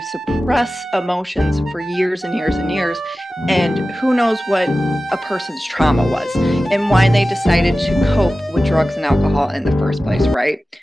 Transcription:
0.00 0.23 A5 medium
0.26 0.50 E1 medium
0.26 0.50 E2 medium
0.26 0.50 E3 medium
0.26 0.50 A3 soft
0.26 0.51 C#4 soft
0.26 0.50 A4 soft
0.26 0.39 A5 medium
0.56 1.06 F#5 medium
1.37 1.60 D2 medium
1.37 1.60 D3 medium
1.37 1.60 G3 medium
1.37 1.60 A3 soft
1.37 1.60 D4 medium
1.37 1.60 A4 medium
1.37 1.50 G5 medium
1.66 1.72 A#5 medium
1.79 1.93 A5 medium
1.93 2.05 G5 medium
2.22 2.77 F#5 medium
2.47 2.70 D2 medium
2.47 2.70 D3 medium
2.47 2.70 F#3 soft
2.47 2.70 A3 soft
2.47 2.70 D4 soft
2.47 2.70 A4 medium
2.77 3.14 D5 medium
3.18 3.31 G5 medium
3.31 3.56 F#5 medium
3.36 3.43 E2 soft
3.42 3.50 F2 soft
3.50 3.57 F#2 soft
3.56 3.79 G1 medium
3.56 3.79 G2 medium
3.56 3.79 F3 medium
3.56 3.79 A#3 soft
3.56 3.80 D4 medium
3.56 3.79 G4 medium
3.56 5.48 G5 medium
4.11 4.68 A#5 medium
4.67 4.91 D2 medium
4.67 4.91 D3 medium
4.67 4.91 F3 soft
4.67 4.91 A#3 soft
4.67 4.91 D4 soft
4.67 4.91 G4 soft
4.67 5.11 G5 medium
5.10 5.24 C6 medium
5.22 5.49 A#5 medium
5.49 5.76 A#5 medium
5.80 6.03 A#1 medium
5.80 6.03 A#2 medium
5.80 6.03 D3 medium
5.80 6.03 A#3 medium
5.80 6.03 C4 medium
5.80 6.04 F4 medium
5.80 6.67 C5 medium
6.35 6.58 F1 medium
6.35 6.58 F2 medium
6.35 6.58 D3 medium
6.35 6.58 A#3 medium
6.35 6.58 C4 medium
6.35 6.58 F4 medium
6.65 6.94 A5 medium
6.90 7.13 A#1 medium
6.90 7.14 A#1 medium
6.90 7.14 A#2 medium
6.90 7.13 D3 medium
6.90 7.14 A#3 medium
6.90 7.14 C4 soft
6.90 7.14 F4 medium
6.90 7.48 G5 medium
7.45 7.68 F1 medium
7.45 7.69 F1 medium
7.45 7.68 F2 medium
7.45 7.68 D3 medium
7.45 7.69 A#3 medium
7.45 7.69 C4 medium
7.45 7.69 F4 medium
7.45 7.73 F5 medium
7.75 8.31 D5 medium
7.81 7.87 E1 soft
7.81 7.87 E2 soft
7.87 7.94 F1 medium
7.87 7.94 F2 medium
7.95 8.01 F#1 medium
7.95 8.01 F#2 medium
8.01 8.24 G1 medium
8.01 8.24 G2 medium
8.01 8.24 D3 medium
8.01 8.24 G3 medium
8.01 8.24 B3 medium
8.01 8.24 G4 medium
8.29 8.58 D#5 medium
8.56 8.79 D2 medium
8.56 8.79 D3 medium
8.56 8.79 G3 medium
8.56 8.79 B3 medium
8.56 8.79 G4 medium
8.56 9.38 D5 medium
9.10 9.33 G1 medium
9.10 9.33 G2 medium
9.10 9.33 D3 medium
9.10 9.34 G3 medium
9.10 9.33 B3 medium
9.10 9.34 G4 medium
9.65 9.88 D2 medium
9.65 9.88 D3 medium
9.65 9.88 G3 medium
9.65 9.88 B3 medium
9.65 9.88 G4 medium
9.99 10.06 A1 medium
9.99 10.06 A1 soft
10.06 10.13 A#1 medium
10.06 10.12 A#1 medium
10.12 10.19 B1 medium
10.19 10.34 C2 medium
10.19 10.34 C3 medium
10.19 10.34 D#3 medium
10.19 10.34 A#3 medium
10.19 10.34 C4 medium
10.19 10.34 G4 medium
10.19 10.34 D#5 medium

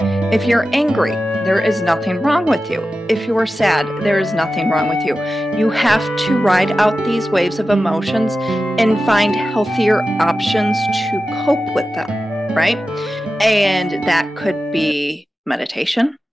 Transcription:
0.00 0.85 G2 medium
0.00 0.57 D5 medium
0.22 0.57 E4 soft
0.44 0.79 B3 soft
0.65 0.88 B4 soft
0.88 3.55 A2 medium
0.88 2.65 C#5 medium
1.10 1.46 E4 soft
1.34 1.70 A3 soft
1.57 2.28 A4 soft
2.02 2.38 E4 soft
2.24 2.60 A3 soft
2.47 2.83 A4 soft
2.70 3.06 E3 soft
2.92 3.29 E4 soft
3.15 3.51 A3 soft
3.39 3.59 A4 soft
3.58 5.85 D3 medium
3.58 4.01 A4 medium
3.99 4.64 A3 soft
3.99 4.23 C#5 medium
4.21 4.41 E5 medium
4.40 5.01 D4 soft
4.40 5.15 F#5 medium
4.78 5.37 A4 soft
5.16 5.74 D4 soft
5.16 5.66 D5 medium
5.52 5.89 A3 soft
5.64 5.90 C#5 medium
5.89 8.03 D3 medium
5.89 6.64 B4 medium
6.26 6.84 G3 soft
6.63 7.21 C#4 soft
6.63 7.71 A4 medium
6.98 7.56 G4 soft
7.34 7.92 C#4 soft
7.70 8.06 G3 soft
8.07 9.62 C3 medium
8.07 8.92 C5 medium
8.48 9.13 F#3 soft
8.90 9.51 D4 soft
8.90 9.65 A5 medium
9.29 9.66 F#4 soft
9.66 10.43 B2 soft
9.66 10.44 G5 medium
10.06 10.42 G3 soft
10.06 10.43 D4 soft
10.46 12.03 A2 soft
10.46 11.28 G5 medium
10.88 11.51 A3 soft
11.27 11.91 D4 soft
11.27 12.10 F#5 medium
11.67 12.07 A4 soft
12.08 12.85 A2 soft
12.08 12.28 E5 medium
12.29 12.50 D5 soft
12.48 12.83 A3 soft
12.48 12.84 C#4 soft
12.48 12.71 C#5 soft
12.70 12.89 B4 soft
12.87 14.92 D3 soft
12.87 13.08 A4 soft
13.07 13.26 C#5 soft
13.25 13.87 A3 soft
13.25 13.46 D5 medium
13.45 13.65 E5 soft
13.63 14.25 D4 soft
13.63 14.10 F#5 medium
14.02 14.62 A4 soft
14.41 14.92 D4 soft
14.41 14.91 D5 soft
14.77 14.92 A3 soft

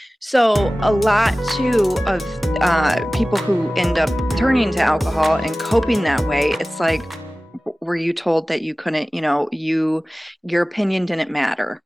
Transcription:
0.55 0.92 F#1 loud
0.55 1.00 C#2 loud
0.55 1.00 A2 medium
0.55 1.48 C#3 medium
0.55 1.00 F#3 loud
0.55 1.02 A4 loud
0.55 kick loud
0.55 closed hi-hat medium
0.79 1.24 F#3 medium
0.79 1.49 C#5 medium
0.91 1.10 C#2 loud
1.02 1.73 A4 medium
1.02 closed hi-hat medium
1.08 1.25 F#1 loud
1.26 1.93 F#1 loud
1.26 1.71 F#3 medium
1.26 kick loud
1.26 open hi-hat medium
1.38 2.42 B4 medium
1.49 2.43 C#3 medium
1.49 1.96 C#5 medium
1.49 clap loud
1.49 closed hi-hat medium
1.73 2.43 F#3 medium
1.73 3.93 A4 medium
1.73 closed hi-hat medium
1.79 closed hi-hat medium
1.84 closed hi-hat medium
1.90 closed hi-hat medium
1.96 2.33 F#1 loud
1.96 2.43 C#5 loud
1.96 2.19 C#5 medium
1.96 kick medium
1.96 closed hi-hat medium
2.08 cross-stick medium
2.20 2.43 A3 medium
2.20 3.24 C#5 medium
2.20 closed hi-hat medium
2.31 2.42 E1 loud
2.43 2.91 B1 loud
2.43 3.36 D#3 loud
2.43 2.89 B4 loud
2.43 kick loud
2.43 closed hi-hat medium
2.67 3.11 F#3 medium
2.67 3.36 D#5 medium
2.67 closed hi-hat medium
2.90 3.03 B2 loud
2.90 3.60 B4 medium
2.90 closed hi-hat medium
3.02 3.13 B1 loud
3.13 3.81 B2 loud
3.13 3.59 F#3 medium
3.13 kick loud
3.13 closed hi-hat medium
3.25 4.53 C#5 medium
3.36 4.31 D#3 medium
3.36 3.84 D#5 medium
3.36 clap loud
3.36 closed hi-hat medium
3.60 4.31 F#3 medium
3.60 4.06 B4 medium
3.84 4.06 B1 loud
3.84 4.31 D#5 loud
3.84 5.63 D#5 medium
3.84 kick medium
3.84 closed hi-hat medium
3.95 cross-stick medium
4.07 4.18 B1 loud
4.07 4.31 B3 medium
4.07 5.12 B4 medium
4.07 kick loud
4.07 closed hi-hat medium
4.19 4.30 B1 loud
4.19 kick medium
4.30 4.75 C#2 loud
4.30 4.98 C#2 loud
4.30 4.75 G#2 medium
4.30 5.23 E3 medium
4.30 4.75 E3 loud
4.30 4.83 G#4 loud
4.30 kick loud
4.30 closed hi-hat medium
4.54 5.00 G#3 medium
4.54 5.24 C#5 medium
4.77 6.97 A4 medium
4.77 closed hi-hat medium
5.01 5.46 C#2 loud
5.01 5.46 G#3 medium
5.01 kick loud
5.01 open hi-hat medium
5.12 5.47 B4 medium
5.24 6.18 E3 medium
5.24 5.71 C#5 medium
5.24 clap loud
5.24 closed hi-hat medium
5.48 6.18 G#3 medium
5.48 6.18 B4 medium
5.48 closed hi-hat medium
5.54 closed hi-hat medium
5.59 closed hi-hat medium
5.65 closed hi-hat medium
5.71 5.96 C#2 loud
5.71 5.94 C#5 medium
5.71 6.18 E5 medium
5.71 kick medium
5.71 closed hi-hat medium
5.83 cross-stick medium
5.94 6.08 E3 loud
5.94 6.18 C#4 medium
5.94 7.00 C#5 medium
5.94 closed hi-hat medium
6.06 6.17 C#2 loud
6.18 6.55 B1 loud
6.18 7.10 D#3 loud
6.18 6.65 B4 loud
6.18 kick loud
6.18 closed hi-hat medium
6.41 6.87 F#3 medium
6.41 7.11 D#5 medium
6.41 closed hi-hat medium
6.53 6.87 F#3 loud
6.53 clap medium
6.65 7.35 B4 medium
6.65 closed hi-hat medium
6.88 7.48 F#2 loud
6.88 7.33 F#3 medium
6.88 kick loud
6.88 open hi-hat medium
7.00 8.91 C#5 medium
7.00 cross-stick medium
7.11 8.05 D#3 medium
7.11 7.58 D#5 medium
7.11 clap loud
7.11 closed hi-hat medium
7.35 8.05 F#3 medium
7.35 7.82 B4 medium
7.47 7.58 B2 loud
7.59 9.37 D#5 medium
7.59 8.06 D#5 medium
7.82 8.06 B3 medium
7.82 9.87 B4 medium

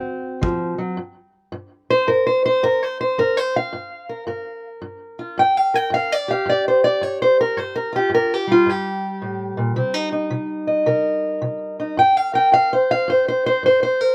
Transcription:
0.00 0.39 A2 medium
0.00 0.98 C4 soft
0.00 0.98 F#4 medium
0.41 0.78 F3 medium
0.41 kick medium
0.78 0.98 F#3 medium
0.97 1.49 G2 medium
1.52 2.04 G2 medium
1.90 2.09 C5 loud
2.07 2.59 G2 medium
2.07 2.26 A#4 medium
2.27 2.44 C5 medium
2.46 2.64 C5 loud
2.63 3.14 G2 medium
2.63 2.82 A#4 medium
2.83 2.99 C5 medium
3.01 3.19 C5 medium
3.18 3.69 G2 medium
3.18 3.37 A#4 medium
3.37 3.55 C5 medium
3.56 4.66 F5 medium
3.73 4.24 G2 medium
4.09 4.27 A#4 soft
4.27 4.79 G2 medium
4.27 5.74 A#4 medium
4.82 5.34 G2 medium
5.19 5.41 F4 soft
5.38 5.89 G2 medium
5.38 5.57 G5 loud
5.57 5.75 F5 medium
5.74 6.12 A#4 medium
5.74 5.93 G5 medium
5.90 6.43 G2 medium
5.90 6.12 F5 loud
6.12 6.30 D5 loud
6.28 7.92 G4 soft
6.28 6.49 F5 medium
6.46 6.98 G2 medium
6.46 6.67 D5 medium
6.68 6.84 C5 medium
6.84 7.03 D5 loud
7.01 7.53 G2 medium
7.01 7.21 C#5 medium
7.22 7.40 C5 medium
7.41 7.58 A#4 medium
7.57 8.08 G2 medium
7.57 7.76 C5 medium
7.76 7.94 A#4 medium
7.93 8.49 F4 soft
7.93 8.13 G4 medium
8.10 8.62 G2 medium
8.14 8.34 A#4 medium
8.34 8.51 G4 medium
8.47 11.97 G3 soft
8.52 8.69 F4 medium
8.66 9.18 G2 medium
8.66 10.33 G4 loud
9.22 9.57 A2 medium
9.57 9.76 A#2 medium
9.76 10.28 C3 medium
9.76 9.94 C4 medium
9.94 10.11 D#4 soft
10.12 11.78 D#4 soft
10.30 10.83 C3 medium
10.67 11.95 D#5 soft
10.86 11.38 C3 medium
10.86 12.33 A#4 medium
11.42 11.93 C3 medium
11.80 11.96 D#4 soft
11.97 12.49 G2 medium
11.97 12.17 G5 loud
12.17 12.35 F5 medium
12.33 12.72 A#4 soft
12.33 12.53 G5 loud
12.52 13.04 G2 medium
12.52 12.71 F5 loud
12.73 12.90 C5 medium
12.91 13.09 F5 loud
13.08 13.59 G2 medium
13.08 13.27 C5 medium
13.28 13.45 C5 medium
13.46 13.64 C5 loud
13.63 14.14 G2 medium
13.63 13.82 C5 medium
13.83 14.01 C5 medium
14.01 14.15 A#4 medium

